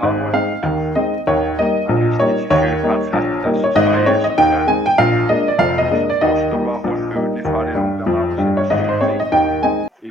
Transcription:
X:1
M:2/4
L:1/16
Q:"Swing 16ths" 1/4=97
K:Ab
V:1 name="Upright piano"
a2 f4 e2 | d2 e4 d2 | d6- d d | e c d e g2 a g |
f2 e =d f e2 d | e8- | e4 z3 d | e c d e g2 a2 |]
V:2 name="Upright piano" clef=bass
[A,,,A,,]2 [A,CE]2 [E,,E,]2 [A,CE]2 | [E,,E,]2 [G,B,E]2 [B,,,B,,]2 [G,B,E]2 | [E,,E,]2 [G,B,E]2 [B,,,B,,]2 [G,B,E]2 | [A,,,A,,]2 [A,CE]2 [E,,E,]2 [A,CE]2 |
[B,,,B,,]2 [A,B,=D]2 [F,,,F,,]2 [A,B,D]2 | [E,,E,]2 [G,B,E]2 [B,,,B,,]2 [G,B,E]2 | [E,,E,]2 [G,,G,]2 [F,,F,]2 [G,,G,]2 | [A,,,A,,]2 [A,CE]2 [E,,E,]2 [A,CE]2 |]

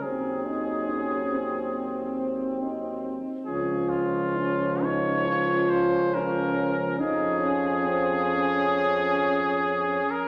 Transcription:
X:1
M:4/4
L:1/16
Q:1/4=70
K:Db
V:1 name="Cornet"
A12- A2 z2 | A2 F4 d4 c2 B4 | A12- A3 B |]
V:2 name="Euphonium"
C2 E2 D2 C6 E2 z2 | F4 D2 E2 F4 D4 | E2 D2 C2 D8 z2 |]
V:3 name="French horn section"
C16 | D16 | D16 |]
V:4 name="Trombone" clef=bass
G,12- G,2 z2 | F,16 | F,12- F,2 z2 |]
V:5 name="Tuba" clef=bass
E,,12- E,,2 z2 | D,,16 | F,,12- F,,2 z2 |]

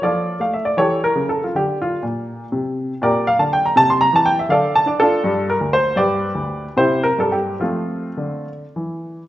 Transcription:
X:1
M:6/8
L:1/16
Q:3/8=81
K:Bblyd
V:1 name="Grand piano"
[FAd]3 f e d [GA^c]2 B2 A F | G2 F2 z8 | [K:F] [GBd]2 f a g b a c' b a g e | [Adf]2 a d [DFA]4 B2 c2 |
[G=Bd]6 [EGc]2 _B A G2 | [A,CF]6 z6 |]
V:2 name="Grand piano" clef=bass
F,3 A,3 E,3 ^C,3 | D,4 B,,4 C,4 | [K:F] B,,3 D,3 C,3 E,3 | D,3 D3 G,,3 D,,3 |
G,,3 D,,3 C,3 G,,3 | F,4 D,4 E,4 |]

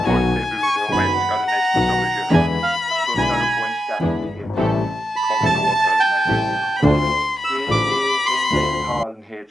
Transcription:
X:1
M:4/4
L:1/16
Q:1/4=106
K:Am
V:1 name="Violin"
^g8 ^f8 | b12- b2 z2 | a12- a3- a/2 b/2 | c'4 b12 |]
V:2 name="Bandoneon"
z4 ^c'2 b4 _b6 | ^g2 f2 e2 g6 z4 | z4 b2 a4 g6 | z4 e'2 d'4 c'6 |]
V:3 name="String section"
[B,^D^F]2 z4 [B,DF]2 z4 [B,DF]2 z2 | [DE^G]2 z4 [DEG]2 z4 [DEG]2 z2 | [CGA]2 z4 [CGA]2 z4 [CGA]2 z2 | [DFc]2 z4 [DFc]2 z4 [DFc]2 z2 |]
V:4 name="Grand piano" clef=bass
[B,,,B,,^D,^F,B,^F]2 z4 [^F,,,^F,,D,F,B,F]2 z4 [B,,,B,,D,F,B,F]2 z2 | [E,,D,E,^G,B,E]2 z4 [B,,,B,,D,G,B,E]2 z4 [E,,D,E,G,B,E]2 z/2 ^F,,,/2 =G,,,/2 ^G,,,/2 | [A,,,A,,C,G,A,E]2 z4 [E,,,E,,C,G,A,E]2 z4 [A,,,A,,C,G,A,E]2 z2 | [D,,D,A,CF]2 z4 [A,,,A,,D,A,CF]2 z4 [D,,D,A,CF]2 z/2 ^C,,/2 D,,/2 z/2 |]
V:5 name="Double bass" clef=bass
B,,,2 z4 ^F,,,2 z4 B,,,2 z2 | E,,2 z4 B,,,2 z4 E,,2 G,,,2 | A,,,2 z4 E,,,2 z4 A,,,2 z2 | D,,2 z4 A,,,2 z4 D,,2 D,,2 |]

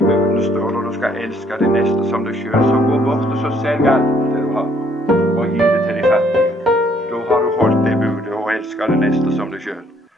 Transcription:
X:1
M:4/4
L:1/16
Q:"Swing 16ths" 1/4=95
K:Gm
V:1 name="Upright piano"
[G,,B,DFA]8- [G,,B,DFA]2 [G,,B,DFG]6 | [A,,=B,C=EG]8 [D,A,CE^F]8 | B3 d3 c2 c2 B4 A2 | =E12 z4 |]
V:2 name="Upright piano" clef=bass
z16 | z16 | [G,,F,B,]16 | [A,,G,C]2 z6 [D,^F,C]2 z6 |]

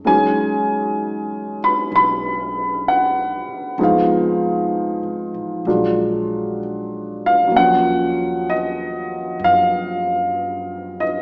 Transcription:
X:1
M:4/4
L:1/8
Q:"Swing" 1/4=64
K:Ebm
V:1 name="Upright piano"
^g3 =b b2 ^f2 | f6 z f | g2 e2 f3 e |]
V:2 name="Upright piano"
[^F,^G,^C^D]8 | [F,A,CE]4 [G,A,=DF]4 | [F,G,B,D]8 |]
V:3 name="Upright bass" clef=bass
=E,,4 =B,,,3 z | F,,,2- (3F,,, A,,, =A,,, B,,,4 | E,,4 G,,4 |]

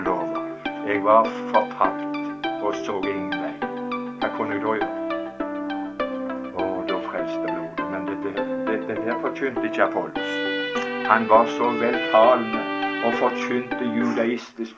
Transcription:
X:1
M:4/4
L:1/16
Q:1/4=101
K:G
V:1 name="Synth arpeggio sound"
G z d' z g z G z d' z g z G z d' z | g z G z d' z g z G z d' z g z G z | g z d z E z g z d z E z g z d z | E z a z c z E z a z E z c b B z |
G z d' z g z G z d' z g z G z d' z | g z G z d' z g z G z d' z g z G z |]
V:2 name="Viola"
z16 | z16 | z16 | z16 |
z4 B4 G3 A3 A2 | B2 G12 z2 |]
V:3 name="Grand piano"
E4 D4 B,4 D4 | E4 D4 B,4 D4 | E4 D4 C4 E4 | E4 D4 C4 E4 |
E4 D4 B,4 D4 | E4 D4 B,4 D4 |]
V:4 name="Analog synth bass" clef=bass
G,,,16- | G,,,16 | C,,16 | A,,,16 |
G,,,16- | G,,,16 |]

